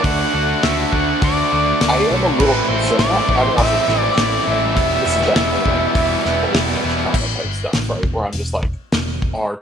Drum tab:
CC |----------------|x---------------|----------------|x---------------|
HH |o---o---o---o---|----o---o---o---|o---o---o---o---|----o---o---o---|
SD |----o-------o---|---oo-----o-o---|---oo-----o-o---|----o-------o---|
BD |o-----o-o-------|o-----o-o-------|o-----o-o-------|o-----o---o---o-|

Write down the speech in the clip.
right now. The- Yeah. I am a little concerned. Not. I don't want to say too concerned. I mean, this is definitely like old Knicks trauma type stuff, right? Where I'm just like, are